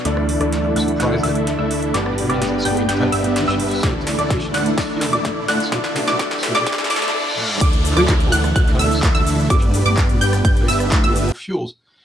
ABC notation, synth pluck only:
X:1
M:4/4
L:1/16
Q:1/4=127
K:D
V:1 name="Synth pluck"
d'3 d'3 f' z f'2 e'3 e'3 | d'3 d'3 g' z g'2 e'3 e'3 | d'3 d'3 f' z d'3 d'3 f' z | d'3 d' d'3 d' d'2 d'2 z4 |
d'3 d'3 f' z f'2 e'3 e'3 | d'3 d'3 g' z g'2 e'3 e'3 |]